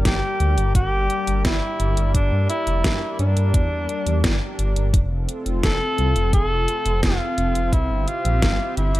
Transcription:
Already playing: analog synth pad G3 G4 A#4 D5
0.05 detuned saw bass G1, tenor saxophone G4, kick, snare, closed hi-hat
0.40 detuned saw bass D2, closed hi-hat
0.58 detuned saw bass G1, closed hi-hat
0.75 detuned saw bass G1, tenor saxophone G4, kick, closed hi-hat
0.92 detuned saw bass G1
1.10 closed hi-hat
1.27 detuned saw bass G1, closed hi-hat
1.45 detuned saw bass G1, tenor saxophone E4, kick, snare, closed hi-hat
1.80 detuned saw bass G1, closed hi-hat
1.97 detuned saw bass G1, closed hi-hat
2.15 detuned saw bass G1, tenor saxophone D4, kick, closed hi-hat
2.32 detuned saw bass G2
2.50 tenor saxophone E4, closed hi-hat
2.67 detuned saw bass F1, closed hi-hat
2.84 detuned saw bass G2, kick, snare, closed hi-hat
3.19 detuned saw bass G2, tenor saxophone D4, closed hi-hat
3.37 detuned saw bass G2, closed hi-hat
3.54 detuned saw bass E2, kick, closed hi-hat
3.72 detuned saw bass E2
3.89 closed hi-hat
4.07 detuned saw bass E2, closed hi-hat
4.24 detuned saw bass G1, kick, snare, closed hi-hat
4.59 detuned saw bass G1, closed hi-hat
4.76 detuned saw bass G1, closed hi-hat
4.94 detuned saw bass F1, analog synth pad C4 F4 A4, kick, closed hi-hat
5.11 detuned saw bass F1
5.29 closed hi-hat
5.46 detuned saw bass F1, closed hi-hat
5.63 detuned saw bass F1, tenor saxophone A4, kick, snare, closed hi-hat
5.98 detuned saw bass C2, closed hi-hat
6.16 detuned saw bass F1, closed hi-hat
6.33 detuned saw bass F1, tenor saxophone A4, kick, closed hi-hat
6.51 detuned saw bass F1
6.68 closed hi-hat
6.86 detuned saw bass F1, closed hi-hat
7.03 detuned saw bass F1, tenor saxophone F4, kick, snare, closed hi-hat
7.38 detuned saw bass F1, closed hi-hat
7.55 detuned saw bass F1, closed hi-hat
7.73 detuned saw bass C2, tenor saxophone E4, analog synth pad G4 E5, kick, closed hi-hat
7.90 detuned saw bass G1
8.08 tenor saxophone F4, closed hi-hat
8.25 detuned saw bass A#1, closed hi-hat
8.42 detuned saw bass G1, kick, snare, closed hi-hat
8.77 detuned saw bass G1, tenor saxophone E4, closed hi-hat
8.95 detuned saw bass G1, closed hi-hat

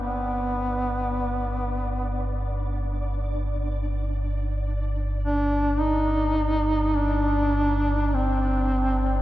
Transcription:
Already playing: synth drone G1 G2, synth texture D4 D5
0.02 duduk B3
5.24 duduk D4
5.81 duduk D#4
6.97 duduk D4
8.14 duduk C4

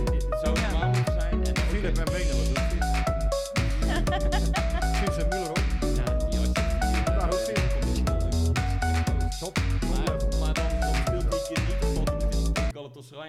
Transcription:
Already playing: synth stab A3 D#4 F#4 B4
0.07 analog synth bass B1, synth pluck B4, kick, closed hi-hat
0.21 closed hi-hat
0.32 synth pluck D#5
0.45 analog synth bass B1, synth stab A3 D#4 F#4 B4, closed hi-hat
0.57 kick, snare, clap, closed hi-hat
0.70 analog synth bass B1, closed hi-hat
0.82 analog synth bass B2, synth pluck F#5
0.95 clap, closed hi-hat
1.07 synth pluck D#5, kick, closed hi-hat
1.21 closed hi-hat
1.32 analog synth bass B1, synth stab A3 D#4 F#4 C#5
1.46 closed hi-hat
1.57 analog synth bass B1, kick, snare, clap, closed hi-hat
1.70 closed hi-hat
1.82 analog synth bass E1
1.96 closed hi-hat
2.07 analog synth bass A1, synth stab A3 C#4 E4 C#5, synth pluck C#5, kick, closed hi-hat, crash
2.20 closed hi-hat
2.32 analog synth bass A1, open hi-hat
2.46 closed hi-hat
2.57 analog synth bass B1, synth pluck E5, kick, snare, clap, closed hi-hat
2.70 closed hi-hat
2.81 analog synth bass A1, synth pluck F#5, open hi-hat
2.96 clap, closed hi-hat
3.07 analog synth bass A1, synth pluck E5, kick, closed hi-hat
3.21 closed hi-hat
3.32 synth pluck C#5, open hi-hat
3.46 closed hi-hat
3.57 analog synth bass A2, kick, snare, clap, closed hi-hat
3.70 closed hi-hat
3.82 analog synth bass A1, synth stab A3 C#4 E4 E5, open hi-hat
3.95 analog synth bass E1, closed hi-hat
4.07 analog synth bass A1, synth stab A3 D4 F#4 D5, synth pluck D5, kick, closed hi-hat
4.20 closed hi-hat
4.32 analog synth bass A1, open hi-hat
4.46 closed hi-hat
4.57 analog synth bass B1, synth pluck E5, kick, snare, clap, closed hi-hat
4.70 closed hi-hat
4.82 analog synth bass A1, synth pluck F#5, open hi-hat
4.95 clap, closed hi-hat
5.07 analog synth bass A1, synth pluck D5, kick, closed hi-hat
5.20 closed hi-hat
5.32 synth pluck F#5, open hi-hat
5.45 closed hi-hat
5.57 analog synth bass B1, kick, snare, clap, closed hi-hat
5.70 closed hi-hat
5.82 analog synth bass F#1, synth stab A3 D4 F#4 D5, open hi-hat
5.96 closed hi-hat
6.07 analog synth bass B1, synth stab F#3 B3 E4 B4, synth pluck D#5, kick, closed hi-hat
6.20 closed hi-hat
6.32 analog synth bass B1, open hi-hat
6.45 closed hi-hat
6.57 analog synth bass C#2, synth pluck E5, kick, snare, clap, closed hi-hat
6.70 closed hi-hat
6.81 analog synth bass B1, synth pluck F#5, open hi-hat
6.95 clap, closed hi-hat
7.07 analog synth bass B1, synth pluck E5, kick, closed hi-hat
7.21 closed hi-hat
7.32 synth pluck C#5, open hi-hat
7.46 closed hi-hat
7.57 analog synth bass B2, kick, snare, clap, closed hi-hat
7.71 closed hi-hat
7.82 analog synth bass B1, synth stab F#3 B3 E4 A4, open hi-hat
7.96 analog synth bass B1, closed hi-hat
8.07 analog synth bass E2, synth stab F#3 B3 E4 G#4, synth pluck E5, kick, closed hi-hat
8.20 closed hi-hat
8.32 analog synth bass E2, open hi-hat
8.46 closed hi-hat
8.57 analog synth bass F#2, synth pluck F#5, kick, snare, clap, closed hi-hat
8.70 closed hi-hat
8.82 analog synth bass E2, synth pluck F#5, open hi-hat
8.96 clap, closed hi-hat
9.07 analog synth bass E2, kick, closed hi-hat
9.21 closed hi-hat
9.32 open hi-hat
9.45 closed hi-hat
9.57 analog synth bass F#2, kick, snare, clap, closed hi-hat
9.70 closed hi-hat
9.82 analog synth bass E1, synth stab F#3 B3 E4 G#4, open hi-hat
9.96 closed hi-hat
10.07 analog synth bass A1, synth stab E3 A3 C#4 A4, synth pluck C#5, kick, closed hi-hat
10.20 closed hi-hat
10.32 analog synth bass A1, open hi-hat
10.45 closed hi-hat
10.57 analog synth bass B1, synth pluck E5, kick, snare, clap, closed hi-hat
10.70 closed hi-hat
10.82 analog synth bass A1, synth pluck F#5, open hi-hat
10.95 clap, closed hi-hat
11.07 analog synth bass A1, synth pluck E5, kick, closed hi-hat
11.20 closed hi-hat
11.32 synth pluck C#5, open hi-hat
11.45 closed hi-hat
11.57 analog synth bass A2, kick, snare, clap, closed hi-hat
11.70 closed hi-hat
11.82 analog synth bass A1, synth stab E3 A3 C#4 A4, open hi-hat
11.95 analog synth bass E1, closed hi-hat
12.07 analog synth bass A1, synth stab F#3 A3 D4 A4, synth pluck D5, kick, closed hi-hat
12.21 closed hi-hat
12.32 analog synth bass A1, open hi-hat
12.46 closed hi-hat
12.57 analog synth bass B1, synth pluck E5, kick, snare, clap, closed hi-hat

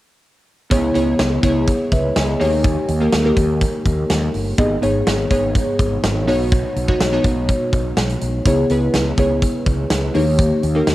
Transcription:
0.70 fretless electric bass C#2, synth keys C#3 B3 E4 G#4 C#5, kick, closed hi-hat
0.94 fretless electric bass C#2, synth keys B3 E4 G#4 C#5, closed hi-hat
1.19 fretless electric bass C#2, snare, closed hi-hat
1.43 fretless electric bass C#2, synth keys B3 E4 G#4 C#5, kick, closed hi-hat
1.68 kick, closed hi-hat
1.92 fretless electric bass C#2, synth keys B4 E5, kick, closed hi-hat
2.16 fretless electric bass C#2, synth keys D#5 G#5, snare, closed hi-hat
2.40 fretless electric bass D#2, synth keys D#3 A#3 D#4 G4 C#5, open hi-hat
2.65 kick, closed hi-hat
2.88 fretless electric bass D#2, closed hi-hat
3.00 synth keys A#3 D#4 G4 A#4
3.13 fretless electric bass D#2, snare, closed hi-hat
3.24 synth keys A#3 D#4 G4 A#4
3.37 fretless electric bass D#2, kick, closed hi-hat
3.61 kick, closed hi-hat
3.86 fretless electric bass D#2, kick, closed hi-hat
4.10 fretless electric bass D#2, snare, closed hi-hat
4.34 fretless electric bass G1, open hi-hat
4.58 fretless electric bass G#1, synth keys G#2 B3 D#4 G#4 D#5, kick, closed hi-hat
4.82 fretless electric bass G#1, synth keys B3 D#4 G#4 C#5, closed hi-hat
5.07 fretless electric bass G#1, snare, closed hi-hat
5.30 fretless electric bass G#1, synth keys B3 D#4 G#4 C#5, kick, closed hi-hat
5.55 kick, closed hi-hat
5.79 fretless electric bass G#1, kick, closed hi-hat
6.04 fretless electric bass G#1, snare, closed hi-hat
6.27 fretless electric bass B1, synth keys B2 B3 D#4 F#4 C#5, open hi-hat
6.52 kick, closed hi-hat
6.76 fretless electric bass B1, closed hi-hat
6.88 synth keys B3 D#4 F#4 C#5, kick
7.00 fretless electric bass B1, snare, closed hi-hat
7.13 synth keys B3 D#4 F#4 C#5
7.24 fretless electric bass B1, kick, closed hi-hat
7.49 kick, closed hi-hat
7.73 fretless electric bass B1, kick, closed hi-hat
7.97 fretless electric bass B1, snare, closed hi-hat
8.09 closed hi-hat
8.21 fretless electric bass B1, closed hi-hat
8.46 fretless electric bass C#2, synth keys C#3 B3 E4 G#4 C#5, kick, closed hi-hat
8.70 fretless electric bass C#2, synth keys B3 E4 G#4 B4, closed hi-hat
8.94 fretless electric bass C#2, snare, closed hi-hat
9.18 fretless electric bass C#2, synth keys B3 E4 G#4 C#5, kick, closed hi-hat
9.42 kick, closed hi-hat
9.66 fretless electric bass C#2, kick, closed hi-hat
9.90 fretless electric bass C#2, snare, closed hi-hat
10.14 fretless electric bass D#2, synth keys D#3 A#3 D#4 G4 C#5, open hi-hat
10.39 kick, closed hi-hat
10.63 fretless electric bass D#2, closed hi-hat
10.75 synth keys A#3 D#4 G4 A#4
10.87 fretless electric bass D#2, snare, closed hi-hat

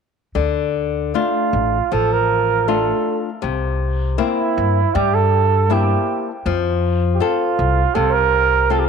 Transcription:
0.35 upright bass D2, nylon-string guitar D3
1.14 nylon-string guitar A3 D4 F4, flugelhorn F4
1.53 upright bass A1
1.92 upright bass A1, nylon-string guitar F3, flugelhorn A4
2.13 flugelhorn A#4
2.68 nylon-string guitar A3 D4 F4, flugelhorn A4
3.42 upright bass C2, nylon-string guitar C3
4.18 nylon-string guitar A#3 C4 E4, flugelhorn E4
4.58 upright bass G2
4.95 upright bass G2, nylon-string guitar G3, flugelhorn G4
5.14 flugelhorn A4
5.70 nylon-string guitar A#3 C4 E4, flugelhorn G4
6.46 upright bass F2, nylon-string guitar F3
7.15 flugelhorn G4
7.20 nylon-string guitar C4 F4 A4, flugelhorn F4
7.59 upright bass C2
7.95 upright bass C2, nylon-string guitar C3, flugelhorn A4
8.10 flugelhorn A#4 C5
8.70 nylon-string guitar C4 F4 A4, flugelhorn A4
8.79 flugelhorn G4
8.85 flugelhorn A4

